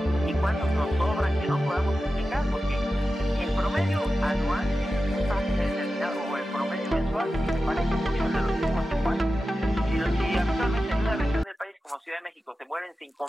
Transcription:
Already playing: F3 A3 D4 D5
0.06 D2 G4
0.34 D2
0.63 D2
0.91 D2
1.20 D2
1.49 D3
1.77 D2
2.06 F1
2.34 G1 G3 A#3 D4 A#4
2.63 G1
2.91 G1
3.20 G1
3.48 G1
3.77 G2
4.06 G1
4.34 F1
4.63 G1 C5
4.91 G1
5.20 G1
5.49 G1
6.91 E1 E3 G3 A#3 E4 G4 A#4
7.20 G4
7.34 E1 E4
7.48 E1 E4
7.77 E1 F4
7.91 G4
8.06 E1 G4
8.20 E4
8.34 E1 G4
8.48 G4
8.63 E1 E4
8.77 E4
8.91 E1 D4
9.05 E4
9.20 A1 C3 A3 E4 G4
9.48 G4
9.63 A1 E4
9.77 A1 E4
10.06 A1 F4
10.20 G4
10.34 A1 G4
10.48 E4
10.63 A1 G4
10.77 G4
10.91 A1 E4
11.05 E4
11.20 A1 D4
11.34 E4

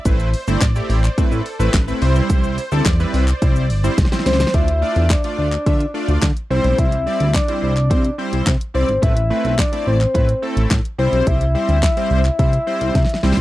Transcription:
0.05 A1 A3 C4 E4 B4, kick, closed hi-hat, shaker
0.19 shaker
0.34 open hi-hat, shaker
0.47 G1 A3 C4 E4 C5, shaker
0.61 A1, kick, snare, clap, closed hi-hat, shaker
0.76 A3 C4 E4 G4, shaker
0.90 A1, open hi-hat, shaker
1.04 clap, shaker
1.18 A2 A3 C4 E4 B4, kick, closed hi-hat, shaker
1.32 A2, shaker
1.46 open hi-hat, shaker
1.59 A1 A3 C4 E4 B4, shaker
1.74 A1, kick, snare, clap, closed hi-hat, shaker
1.88 A3 C4 E4 B4, shaker
2.02 C2 G3 C4 E4 C5, open hi-hat, shaker
2.16 shaker
2.30 C2, kick, closed hi-hat, shaker
2.44 shaker
2.58 open hi-hat, shaker
2.72 D2 G3 C4 E4 A4, shaker
2.86 E2, kick, snare, clap, closed hi-hat, shaker
3.00 G3 C4 E4 B4, shaker
3.14 C2, open hi-hat, shaker
3.28 clap, shaker
3.42 C2 G3 C4 E4 C5, kick, closed hi-hat, shaker
3.56 shaker
3.70 G1, open hi-hat, shaker
3.84 G3 C4 E4 C5, shaker
3.98 C2, kick, snare, closed hi-hat, shaker
4.05 snare
4.12 G3 C4 E4 C5, snare, shaker
4.19 snare
4.26 C#2 C5, snare, open hi-hat, shaker
4.33 snare
4.40 snare, shaker
4.47 snare
4.54 D2 A3 D4 F4 D5 E5, kick, closed hi-hat
4.68 closed hi-hat
4.82 A3 D4 F4 D5
4.96 E2, closed hi-hat
5.10 D5, kick, snare, clap, closed hi-hat
5.24 A3 D4 F4 D5, closed hi-hat
5.38 D2 D5
5.52 clap, closed hi-hat
5.66 D3 A3 D4 F4 E5, kick, closed hi-hat
5.80 closed hi-hat
5.94 A3 D4 F4 D5
6.08 D2, closed hi-hat
6.22 D3, kick, snare, clap, closed hi-hat
6.37 closed hi-hat
6.50 C2 G3 C4 E4 C5
6.64 B1, closed hi-hat
6.78 C2 E5, kick, closed hi-hat
6.92 closed hi-hat
7.06 G3 C4 E4 D5
7.20 D2, closed hi-hat
7.34 D5, kick, snare, clap, closed hi-hat
7.48 G3 C4 E4 C5, closed hi-hat
7.63 C2 D5
7.77 clap, closed hi-hat
7.90 C3 G3 C4 E4 C5, kick, closed hi-hat
8.05 closed hi-hat
8.18 G3 C4 E4 C5
8.33 C2, closed hi-hat
8.47 C3, kick, snare, clap, closed hi-hat
8.61 closed hi-hat
8.74 C2 G3 C4 E4 C5 D5
8.89 G#1, closed hi-hat
9.02 A1 A3 C4 E4 B4 E5, kick, closed hi-hat
9.17 closed hi-hat
9.30 A3 C4 E4 B4
9.45 B1, closed hi-hat
9.59 D5, kick, snare, clap, closed hi-hat
9.72 A3 C4 E4 D5, closed hi-hat
9.87 A1 C5
10.01 clap, closed hi-hat
10.14 A2 A3 C4 E4 B4, kick, closed hi-hat
10.29 closed hi-hat
10.42 A3 C4 E4 A4
10.57 A1, closed hi-hat
10.71 A2, kick, snare, clap, closed hi-hat
10.85 closed hi-hat
10.98 C2 G3 C4 E4 C5
11.13 B1, closed hi-hat
11.27 C2 E5, kick, closed hi-hat
11.41 closed hi-hat
11.55 G3 C4 E4 C5
11.69 D2, closed hi-hat
11.83 kick, snare, clap, closed hi-hat
11.97 G3 C4 E4 C5, closed hi-hat
12.11 C2
12.25 clap, closed hi-hat
12.39 C3 G3 C4 E4 C5 E5, kick, closed hi-hat
12.53 closed hi-hat
12.67 G3 C4 E4 C5
12.81 C2, closed hi-hat
12.95 C3, kick, snare, closed hi-hat
13.05 snare
13.09 closed hi-hat
13.14 snare
13.23 C2 G3 C4 E4 C5, snare
13.32 snare
13.37 C#2, closed hi-hat

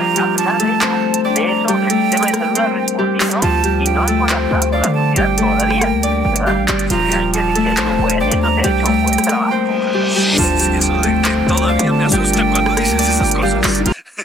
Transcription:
Already playing: F3 A#3 C4 D4 F4 G4 A#4 D5 A#5
0.16 G3 G4, closed hi-hat
0.38 A5, closed hi-hat
0.60 A3 A4, closed hi-hat
0.81 C4 C5, clap, closed hi-hat
1.14 closed hi-hat
1.25 D4 D5 G5
1.36 closed hi-hat
1.47 A#5
1.68 G3 G4 G5, closed hi-hat
1.90 A3 A4, closed hi-hat
2.12 closed hi-hat
2.17 closed hi-hat
2.23 cross-stick, closed hi-hat
2.28 closed hi-hat
2.33 A#3 A#4, cross-stick, closed hi-hat
2.55 C4 C5, closed hi-hat
2.88 closed hi-hat
2.99 G3 G4
3.20 G3 G4, clap, closed hi-hat, open hi-hat
3.31 closed hi-hat
3.42 D2 F3 F4 A5, closed hi-hat
3.64 G3 G4, closed hi-hat
3.86 G5, closed hi-hat
4.08 A3 A4, closed hi-hat
4.29 C4 C5, clap, closed hi-hat
4.51 D2
4.62 closed hi-hat
4.72 D4 D5 F5
4.83 D3, closed hi-hat
4.94 A5
5.16 G1 G3 G4 G5, closed hi-hat
5.38 A3 A4, closed hi-hat
5.60 closed hi-hat
5.71 cross-stick
5.81 A#3 A#4, cross-stick, closed hi-hat
5.92 D2
6.03 D4 D5, closed hi-hat
6.25 G1
6.36 closed hi-hat
6.47 G3 G4 F5
6.57 A#1
6.68 G1 G3 G4 D5, clap, closed hi-hat
6.79 closed hi-hat
6.90 D#1 F3 F4 A#5, closed hi-hat
7.12 G3 G4, closed hi-hat
7.34 A5, closed hi-hat
7.55 A3 A4, closed hi-hat
7.77 A#1 C4 C5, clap, closed hi-hat
7.88 D#1
7.99 D#1
8.10 closed hi-hat
8.20 A#1 D4 D5 G5
8.31 D#2, closed hi-hat
8.42 A#5
8.64 C2 G3 G4 G5, closed hi-hat
8.86 A3 A4, closed hi-hat
8.97 D#2
9.07 C2, closed hi-hat
9.13 closed hi-hat
9.18 cross-stick, closed hi-hat
9.24 closed hi-hat
9.29 A#3 A#4, cross-stick, closed hi-hat
9.51 C4 C5, reverse cymbal
9.94 G3 G4
10.16 G3 G4
10.32 D3 D4
10.38 D2 D3 F3 A3 C4 F4 A5, closed hi-hat, impact
10.43 C5
10.59 G3 G4, closed hi-hat
10.81 G5, closed hi-hat
11.03 A3 A4, closed hi-hat
11.25 C4 C5, clap, closed hi-hat
11.47 D2
11.57 closed hi-hat
11.68 D4 D5 F5
11.79 D3, closed hi-hat
11.90 A5
12.07 G3 D4
12.12 G1 G3 D4 F4 G4 A#4 G5, closed hi-hat
12.18 A#4
12.33 A3 A4, closed hi-hat
12.55 closed hi-hat
12.66 cross-stick
12.77 A#3 A#4, cross-stick, closed hi-hat
12.88 D2
12.99 D4 D5, closed hi-hat
13.20 G1
13.31 closed hi-hat
13.42 G3 G4 F5
13.53 A#1
13.61 G1 G3 D4 F4 G4 D5, clap, closed hi-hat
13.66 G3 A#4
13.75 closed hi-hat
13.80 D#3 A#3
13.86 D#1 D#3 F3 A#3 F4 G4 A#5, closed hi-hat

